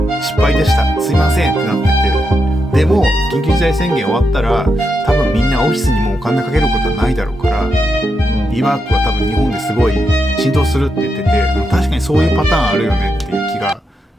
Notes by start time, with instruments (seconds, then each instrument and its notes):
Already playing: analog synth pad C3 G#3 D#4
0.09 violin section F5
0.37 808-style bass A#1, synth pluck G#4 C5, violin section D#5
0.54 synth pluck G#3 C4 D#4 G#4 C5
0.67 808-style bass C2, analog synth pad C3 G3, violin section G5
0.96 synth pluck G4 C5
1.13 808-style bass D2, synth pluck G3 C4 D#4 G4 C5, violin section F5
1.43 violin section G5
1.55 synth pluck G4 C5, violin section F5
1.72 synth pluck G3 C4 D#4 G4 C5
1.85 808-style bass C2, violin section G5
2.14 synth pluck G4 C5
2.30 808-style bass C2, synth pluck G3 C4 D#4 G4 C5
2.73 808-style bass D#2, synth pluck G4 C5
2.89 synth pluck G3 C4 D#4 G4 C5
3.03 808-style bass G1, analog synth pad D3 A#3 G4, violin section A#5
3.32 synth pluck G4 A#4
3.48 808-style bass A1, synth pluck G3 A#3 D4 G4 C5, violin section G5
3.78 violin section A#5
3.90 synth pluck G4 A#4, violin section G5
4.07 synth pluck G3 A#3 D4 G4 A#4
4.20 808-style bass G1
4.49 synth pluck G4 A#4
4.66 808-style bass F1, synth pluck G3 A#3 D4 G4 A#4
4.79 violin section F5
5.08 808-style bass G1, synth pluck G4 A#4, violin section D5
5.25 synth pluck G3 A#3 D4 G4 C5
5.38 808-style bass F1, analog synth pad C3 A3 F4, violin section F5
5.67 synth pluck A3 C4 F4 A4
5.84 808-style bass G1, violin section A5
6.26 synth pluck A3 C4 F4 A4, violin section F5
6.56 808-style bass F1, violin section G5
6.85 synth pluck F4 A4
7.01 808-style bass F1, synth pluck A3 C4 F4 A4
7.43 808-style bass A1, synth pluck F4 A4, violin section F5
7.60 synth pluck A3 C4 F4 A4
7.73 808-style bass G#1, analog synth pad G#3 D#4, violin section D#5
8.02 synth pluck G#3 C4 D#4 G#4
8.19 808-style bass A#1, violin section G5
8.61 synth pluck G#3 C4 D#4 G#4, violin section F5
8.91 808-style bass G#1, violin section G5
9.20 synth pluck D#4 G#4
9.36 808-style bass G1, synth pluck G#3 C4 D#4 G#4
9.50 violin section F5
9.79 808-style bass A#1, synth pluck D#4 G#4, violin section D#5
9.95 synth pluck G#3 C4 D#4 G#4
10.09 808-style bass C2, analog synth pad G3, violin section D#5
10.37 synth pluck G3 C4 D#4 G4
10.55 808-style bass D2, violin section G5
10.96 synth pluck G3 C4 D#4 G4, violin section D#5
11.26 808-style bass C2, violin section F5
11.55 synth pluck D#4 G4
11.72 808-style bass C2, synth pluck G3 C4 D#4 G4
12.14 808-style bass D#2, synth pluck D#4 G4, violin section D#5
12.31 synth pluck G3 C4 D#4 G4
12.44 808-style bass G1, analog synth pad D3 A#3 G4, violin section D5
12.73 synth pluck G3 A#3 D4 G4
12.90 808-style bass A1, violin section G5
13.32 synth pluck G3 A#3 D4 G4, violin section F5
13.61 violin section G5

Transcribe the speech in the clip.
失敗でした。すいませんってなってて。でも、緊急事態宣言終わったら多分みんなオフィスにもうお金かけることはないだろうから、うん。WeWork は多分日本ですごい 浸透するって言ってて確かにそういうパターンあるよねっていう気が